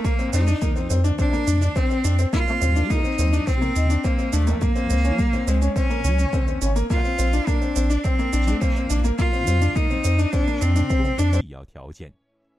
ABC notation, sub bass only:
X:1
M:4/4
L:1/8
Q:1/4=105
K:Fmix
V:1 name="Sub bass" clef=bass
z F,, z F,, z F,, z F,, | z E,, z E,, z E,, z E,, | z _D,, z D,, z D,, z _A,,, | z B,,, z B,,, z B,,, z B,,, |
z F,, z F,, z F,, z F,, |]